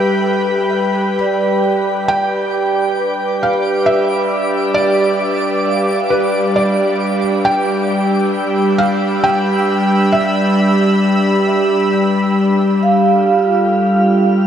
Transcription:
Already playing: G3 D4 G4 B4 E5 G5 B5
1.21 D5
1.47 G5
2.08 G3 D4 D5 G5 D6
2.99 B4
3.43 F5
3.84 D5 E5
4.74 D5
5.67 E5 F5
6.10 B4
6.56 D5
7.45 G3 G5
7.91 E6
8.28 B5
8.78 F5
9.24 G5
10.12 D5 E5
12.83 G3 D4 F5
13.04 A4
13.20 G5
13.28 F4

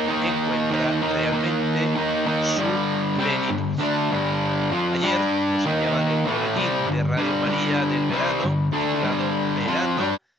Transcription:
0.09 D#3 A#3 D#4
0.71 D#3 A#3 D#4
1.02 D#3 A#3 D#4
1.32 D#3 A#3 D#4
1.95 D#3 A#3 D#4
2.26 D#3 A#3 D#4
2.58 G2 D3 G3
3.19 C3 G3 C4
3.50 G2 D3
3.79 D3 A3 D4
4.11 G2 D3 G3
4.71 F3 C4 F4
5.03 G3 D4 G4
5.66 D#3 A#3 D#4
6.26 A2 E3 A3
6.57 C3 G3 C4
6.86 G2 D3
7.17 G2 D3 G3
7.48 G2 D3 G3
8.11 C3 G3 C4
8.43 G2 D3
8.72 D3 A3 D4
9.03 G2 D3 G3
9.66 F3 C4 F4
9.98 G3 D4 G4

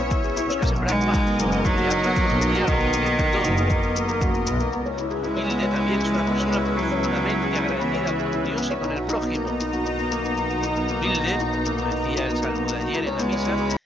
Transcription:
Already playing: B3 C#4 E4 G#4 C#5 E5
0.00 C#4
0.11 E4, kick, shaker
0.24 G#4, shaker
0.36 E4, shaker
0.49 C#4, shaker
0.62 B1 A#3 A#4 D#5, kick, shaker
0.74 B3, shaker
0.88 G#3 D#4, shaker
1.01 F#4, shaker
1.13 D#4, kick, shaker
1.26 B3, shaker
1.38 F#1 A#3, shaker
1.52 B3, shaker
1.65 F#3 D#4, kick, shaker
1.78 F#4, shaker
1.90 D#4, shaker
2.03 B3, shaker
2.16 A#3, kick, shaker
2.29 B1 B3, shaker
2.42 D#4, shaker
2.54 F#4, shaker
2.67 B1 D#3 D#4, kick, shaker
2.80 B3, shaker
2.93 A#3, shaker
3.06 B3, shaker
3.19 D#4, kick, shaker
3.32 F#4, shaker
3.44 F#1 D#4, shaker
3.57 B3, shaker
3.70 A#3, kick, shaker
3.83 B3, shaker
3.95 A#3, shaker
4.08 A#3, shaker
4.21 F#1 F#4, kick, shaker
4.34 B3, shaker
4.47 B1 B3, shaker
4.60 A#3, shaker
4.72 C#2 B3 C#4 B4 E5, shaker
4.85 C#4, shaker
4.98 E4, shaker
5.10 G#4, shaker
5.23 G#3 E4, shaker
5.36 C#4, shaker
5.49 B3, shaker
5.62 C#4, shaker
5.75 E4, shaker
5.88 G#4, shaker
6.01 E4, shaker
6.14 C#4, shaker
6.27 B3, shaker
6.40 C#4, shaker
6.52 E4, shaker
6.65 G#4, shaker
6.77 F#3 E4, shaker
6.91 C#4, shaker
7.04 B3, shaker
7.16 C#4, shaker
7.29 E4, shaker
7.42 G#4, shaker
7.55 E4, shaker
7.68 C#4, shaker
7.80 E3 B3, shaker
7.94 C#4, shaker
8.07 E4, shaker
8.19 G#4, shaker
8.32 E4, shaker
8.44 C#4, shaker
8.57 B3, shaker
8.70 C#4, shaker
8.82 B1 D#4 A#5, shaker
8.95 F#4, shaker
9.09 D#4, shaker
9.22 B3, shaker
9.34 A#3, shaker
9.47 B3, shaker
9.60 D#4, shaker
9.72 F#4, shaker
9.85 D#4, shaker
9.98 B3, shaker
10.11 A#3, shaker
10.24 B3, shaker
10.37 D#4, shaker
10.50 F#4, shaker
10.63 D#4, shaker
10.76 B3, shaker
10.89 A#3, shaker
11.02 B3, shaker
11.15 D#4, shaker
11.27 F#4, shaker
11.40 D#4, shaker
11.53 B3, shaker
11.65 A#3, shaker
11.78 B3, shaker
11.91 D#4, shaker
12.04 F#4, shaker
12.17 D#4, shaker
12.29 B3, shaker
12.42 A#3, shaker
12.55 B3, shaker
12.68 D#4, shaker
12.81 F#4, shaker
12.93 C#2 E4 C#5 B5, shaker
13.06 C#4, shaker
13.19 G#3 B3, shaker
13.32 C#4, shaker
13.45 E4, shaker
13.58 G#4, shaker
13.70 E4, shaker

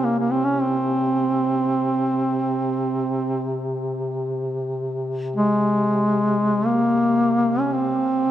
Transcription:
Already playing: C3
0.04 A#3
0.20 A#3
0.32 C4
0.45 C#4
0.61 C4
5.36 G#3
6.66 A#3
7.60 C#4
7.73 C4
8.20 C3

